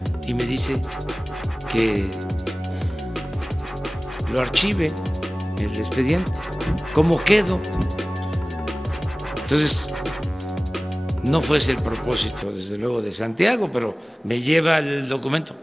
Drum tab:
HH |x-x-x-x-x-x-x-x-|x-x-x-x-x-x-x-x-|x-x-x-x-x-x-x-x-|x-x-x-x-x-x-x-x-|
SH |x-x-x---xxxxx-x-|x-x-x---xxxxx-x-|x-x-x-x-xxxxx-x-|x-x-x---xxxxx-x-|
SD |-r--or-o----o---|---ror------o---|-r--or-o----o---|---ror------o---|
BD |o-----o-o----o--|o-----o---o-----|o-----o-o----o--|o-----o---o-----|

HH |x-x-x-x-x-x-x-x-|x-x-x-x-x-x-x-x-|x-x-x-x-x-x-x-x-|x-x-x-x-x-x-x-x-|
SH |x-x-x---xxxxx-x-|x-x-x---xxxxx-x-|x-x-x-x-xxxxx-x-|x-x-x---xxxxx-x-|
SD |-r--or-o----o---|---ror------o---|-r-ror-o----o---|---ror------o---|
BD |o-----o-o----o--|o-----o---o-----|o-----o-o----o--|o-----o---o-----|

HH |x-x-x-x-x-x-x-x-|
SH |x-x-x---xxxxx-x-|
SD |-r--or-o----o---|
BD |o-----o-o----o--|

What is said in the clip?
y me dice que lo archive el expediente. ¿Cómo quedo? Entonces, no fue ese el propósito, desde luego, de Santiago, pero me lleva el documento.